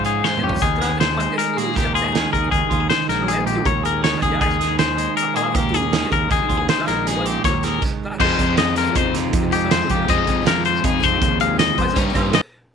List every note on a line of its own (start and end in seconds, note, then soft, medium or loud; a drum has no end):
0.00 0.22 G#2 medium
0.00 0.35 G#2 medium
0.00 0.60 F3 medium
0.00 0.62 F4 soft
0.04 0.43 C#4 soft
0.04 0.24 G#4 medium
0.04 closed hi-hat medium
0.23 0.59 G#2 medium
0.23 0.43 C5 medium
0.23 snare soft
0.37 mid tom medium
0.43 0.59 F2 medium
0.43 0.65 C#4 soft
0.43 0.62 G4 medium
0.49 floor tom medium
0.62 1.27 D#2 medium
0.62 2.13 D#3 medium
0.62 1.00 G#4 medium
0.62 kick medium
0.62 closed hi-hat medium
0.81 1.77 G#4 medium
0.81 snare soft
0.81 closed hi-hat medium
1.00 1.38 C5 medium
1.00 snare medium
1.00 closed hi-hat medium
1.18 3.08 G#3 medium
1.18 closed hi-hat medium
1.38 1.57 A#4 medium
1.38 closed hi-hat medium
1.57 2.14 A#2 medium
1.57 1.76 G#4 medium
1.57 closed hi-hat medium
1.76 2.25 D#2 medium
1.76 1.95 G4 medium
1.76 1.94 A#4 soft
1.76 kick medium
1.76 snare soft
1.76 closed hi-hat medium
1.94 2.04 F4 medium
1.94 2.32 G#4 medium
1.94 closed hi-hat medium
2.04 2.31 G#4 soft
2.13 2.51 D#3 medium
2.13 snare medium
2.13 closed hi-hat medium
2.32 2.49 D#2 medium
2.32 2.70 G#4 medium
2.32 2.51 A#4 medium
2.32 kick medium
2.32 closed hi-hat medium
2.51 2.60 D#2 medium
2.51 4.02 D#3 medium
2.51 2.89 G#4 medium
2.51 kick medium
2.51 closed hi-hat medium
2.70 2.87 D#2 medium
2.70 2.80 F4 medium
2.70 kick medium
2.70 closed hi-hat soft
2.80 3.65 G#4 soft
2.90 3.09 C5 medium
2.90 snare medium
2.90 closed hi-hat medium
3.08 3.57 A#1 medium
3.08 4.97 G#3 medium
3.08 3.28 A#4 medium
3.08 snare soft
3.08 closed hi-hat soft
3.28 3.46 G#4 medium
3.28 closed hi-hat medium
3.46 4.03 A#2 medium
3.46 3.66 G4 medium
3.46 closed hi-hat soft
3.65 4.14 D#2 medium
3.65 3.83 A#4 medium
3.65 3.85 C#5 medium
3.65 kick loud
3.65 closed hi-hat medium
3.83 4.22 G#4 medium
3.83 4.03 A#4 medium
3.83 closed hi-hat medium
4.02 4.40 D#3 medium
4.02 4.22 C#5 medium
4.02 snare medium
4.02 closed hi-hat medium
4.22 4.39 D#2 medium
4.22 4.59 G#4 medium
4.22 4.40 G#4 medium
4.22 kick medium
4.22 closed hi-hat medium
4.41 5.06 D#2 medium
4.41 5.91 D#3 medium
4.41 4.79 G#4 medium
4.41 kick loud
4.41 closed hi-hat medium
4.60 5.54 G#4 medium
4.60 snare soft
4.60 closed hi-hat medium
4.79 5.16 C5 medium
4.79 snare medium
4.79 closed hi-hat medium
4.97 6.85 G#3 medium
4.97 closed hi-hat medium
5.17 5.36 A#4 medium
5.17 closed hi-hat medium
5.35 5.93 A#2 medium
5.35 5.56 G#4 medium
5.35 closed hi-hat medium
5.54 6.03 D#2 medium
5.54 5.74 G4 medium
5.54 5.73 A#4 medium
5.54 kick loud
5.54 closed hi-hat medium
5.74 6.10 G#4 medium
5.74 6.12 G#4 medium
5.74 closed hi-hat medium
5.92 6.28 D#3 medium
5.92 snare medium
5.92 closed hi-hat medium
6.11 6.28 D#2 medium
6.11 6.28 G#4 medium
6.11 6.31 A#4 medium
6.11 kick medium
6.11 closed hi-hat medium
6.29 6.39 D#2 medium
6.29 8.57 D#3 medium
6.29 6.69 G#4 medium
6.29 kick medium
6.29 closed hi-hat medium
6.49 6.66 D#2 medium
6.49 6.57 F4 medium
6.49 kick medium
6.49 closed hi-hat medium
6.57 7.43 G#4 soft
6.69 6.88 C5 medium
6.69 snare loud
6.69 closed hi-hat medium
6.87 7.36 A#1 medium
6.87 9.53 G#3 medium
6.87 7.07 A#4 medium
6.87 snare soft
6.87 closed hi-hat medium
7.07 7.26 G#4 medium
7.07 snare soft
7.07 closed hi-hat medium
7.25 7.82 A#2 medium
7.25 7.45 G4 medium
7.25 closed hi-hat medium
7.44 7.77 D#2 medium
7.44 7.63 A#4 medium
7.44 7.64 C#5 medium
7.44 kick loud
7.44 snare soft
7.44 closed hi-hat medium
7.63 7.80 G#4 medium
7.63 7.82 A#4 medium
7.63 snare soft
7.63 closed hi-hat medium
7.82 kick loud
7.82 crash medium
8.20 9.70 F2 medium
8.20 8.36 F2 loud
8.20 10.08 F3 medium
8.20 10.09 C4 loud
8.20 8.96 D#4 medium
8.20 10.10 F4 medium
8.20 10.09 G#4 loud
8.20 8.58 C5 loud
8.20 kick loud
8.20 crash loud
8.39 8.87 F2 medium
8.39 kick medium
8.39 closed hi-hat medium
8.57 10.21 F3 medium
8.57 8.77 D#5 medium
8.57 snare loud
8.57 closed hi-hat medium
8.76 8.96 A#4 medium
8.76 snare soft
8.76 closed hi-hat medium
8.95 9.28 F2 medium
8.95 9.72 D#4 medium
8.95 9.14 C5 medium
8.95 kick loud
8.95 closed hi-hat loud
9.14 10.06 C3 medium
9.14 snare soft
9.14 closed hi-hat medium
9.33 9.81 F2 medium
9.33 kick loud
9.33 closed hi-hat medium
9.52 11.40 G#3 medium
9.52 9.71 G4 medium
9.52 closed hi-hat medium
9.71 10.08 F2 medium
9.71 9.82 C4 medium
9.71 9.90 C5 medium
9.71 snare loud
9.71 closed hi-hat medium
9.82 10.09 D#4 soft
9.90 10.06 F2 medium
9.90 10.09 G4 medium
9.90 10.12 G4 medium
9.90 kick medium
9.90 closed hi-hat medium
10.08 10.25 F2 loud
10.08 11.77 F2 medium
10.08 11.96 F3 medium
10.08 11.96 C4 medium
10.08 10.18 C4 medium
10.08 11.97 F4 medium
10.08 11.97 G#4 loud
10.08 10.47 D#5 medium
10.08 kick loud
10.08 closed hi-hat loud
10.18 10.84 D#4 soft
10.27 10.44 F2 medium
10.27 kick medium
10.27 closed hi-hat medium
10.46 10.78 F2 medium
10.46 11.99 F3 medium
10.46 10.65 A#4 medium
10.46 snare loud
10.46 closed hi-hat loud
10.65 10.85 C5 medium
10.65 closed hi-hat medium
10.84 11.00 F2 medium
10.84 11.96 D#4 medium
10.84 11.03 G#4 medium
10.84 kick loud
10.84 closed hi-hat loud
11.03 11.19 F2 medium
11.03 11.95 C3 medium
11.03 11.40 C5 medium
11.03 kick medium
11.03 closed hi-hat medium
11.21 11.69 D#2 loud
11.21 kick loud
11.21 closed hi-hat loud
11.40 11.97 G#3 medium
11.40 11.59 F5 medium
11.40 closed hi-hat medium
11.59 11.78 D#5 medium
11.59 snare loud
11.59 closed hi-hat medium
11.78 11.86 F2 medium
11.78 11.96 F2 medium
11.78 11.97 C5 medium
11.78 kick medium
11.78 closed hi-hat medium
11.96 12.42 G2 medium
11.96 12.12 G2 loud
11.96 12.42 G3 medium
11.96 12.42 A#3 medium
11.96 12.42 C#4 medium
11.96 12.42 D#4 loud
11.96 12.42 A#4 medium
11.96 12.42 C#5 loud
11.96 kick loud
11.96 closed hi-hat medium
12.15 12.42 G2 loud
12.15 12.42 F4 medium
12.15 kick medium
12.15 closed hi-hat medium
12.33 12.42 D#3 medium
12.33 12.42 D#5 medium
12.33 snare loud
12.33 closed hi-hat medium